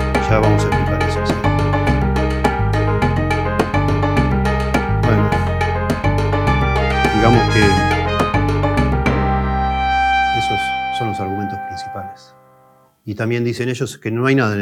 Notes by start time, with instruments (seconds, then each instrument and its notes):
Already playing: fingered electric bass C2
0.00 cowbell, high conga, low agogo
0.15 grand piano G3 G4 A#4, cowbell, high conga, low agogo, claves
0.29 fingered electric bass G#1, high conga
0.43 grand piano D#3 D#4 D#5, cowbell, high conga, low agogo
0.58 grand piano G#3 G#4 A#4, high conga
0.72 fingered electric bass F1, cowbell, high conga, low agogo, claves
0.86 grand piano D#3 D#4 D#5, low agogo
1.00 cowbell, high conga, low agogo, claves
1.15 grand piano G#3 G#4 C5, high conga
1.30 cowbell, high conga, low agogo
1.44 fingered electric bass G1, grand piano D3 D4 D5, low conga, low agogo, claves
1.59 cowbell, high conga, low conga
1.73 grand piano D3 D4 D5, high conga, low agogo
1.87 fingered electric bass C2, cowbell, high conga, low timbale, low agogo, claves
2.01 grand piano G3 G4 A#4, high conga
2.16 grand piano D#3 D#4 D#5, cowbell, low agogo
2.30 cowbell, high conga, low agogo
2.44 grand piano G3 G4 A#4, cowbell, high conga, low agogo, claves
2.59 fingered electric bass G#1, high conga
2.73 grand piano D#3 D#4 D#5, cowbell, high conga, low agogo
2.87 grand piano G#3 G#4 A#4, high conga
3.02 fingered electric bass F1, cowbell, high conga, low timbale, low agogo, claves
3.16 grand piano D#3 D#4 D#5, high conga, low agogo
3.30 cowbell, high conga, low agogo, claves
3.45 grand piano G#3 G#4 C5, high conga
3.59 cowbell, high conga, low agogo
3.73 fingered electric bass G1, grand piano D3 D4 D5, low conga, low agogo, claves
3.88 cowbell, high conga, low conga
4.02 grand piano D3 D4 D5, high conga, low agogo
4.17 fingered electric bass C2, cowbell, high conga, low timbale, low agogo, claves
4.31 grand piano G3 G4 A#4, high conga
4.45 grand piano D#3 D#4 D#5, cowbell, low agogo
4.60 cowbell, high conga, low agogo
4.74 grand piano G3 G4 A#4, cowbell, high conga, low agogo, claves
4.89 fingered electric bass G#1, high conga
5.03 grand piano D#3 D#4 D#5, cowbell, high conga, low agogo
5.17 grand piano G#3 G#4 A#4, high conga
5.32 fingered electric bass F1, cowbell, high conga, low timbale, low agogo, claves
5.46 grand piano D#3 D#4 D#5, low agogo
5.61 cowbell, high conga, low agogo, claves
5.75 grand piano G#3 G#4 C5, high conga
5.90 cowbell, high conga, low agogo
6.03 fingered electric bass G1, grand piano D3 D4 D5, low conga, low agogo, claves
6.18 cowbell, high conga
6.32 grand piano D3 D4 D5, high conga, low agogo
6.46 fingered electric bass C2, trumpet section D5 D6, cowbell, high conga, low agogo, claves
6.61 grand piano G3 G4 A#4, high conga
6.75 grand piano D#3 D#4 D#5, trumpet section F5, cowbell, high conga, low agogo
6.90 trumpet section G4 G5, cowbell, high conga, low agogo
7.04 grand piano G3 G4 A#4, cowbell, high conga, low agogo, claves
7.18 fingered electric bass G#1
7.33 grand piano D#3 D#4 D#5, trumpet section G#4 G#5, cowbell, high conga, low agogo
7.48 grand piano G#3 G#4 A#4, trumpet section G#4 G#5, high conga
7.61 fingered electric bass F1, cowbell, high conga, low agogo, claves
7.76 grand piano D#3 D#4 D#5, high conga, low agogo
7.91 trumpet section F5, cowbell, high conga, low agogo, claves
8.05 grand piano G#3 G#4 C5, trumpet section D#5 D#6, high conga
8.19 cowbell, high conga, low agogo
8.34 fingered electric bass G1, grand piano D3 D4 D5, low conga, low agogo, claves
8.48 cowbell, high conga
8.63 grand piano D3 D4 D5, high conga, low agogo
8.77 fingered electric bass C2, cowbell, high conga, low timbale, low agogo, claves
8.92 grand piano G3 G4 A#4, high conga
9.06 fingered electric bass C2, grand piano C3 G3 A#3 C4 D#4 G4, trumpet section G5, low bongo, low conga, low timbale, claves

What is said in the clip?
Ya vamos a explicar eso, sí. Bueno, digamos que esos son los argumentos principales. Y también dicen ellos que no hay nada en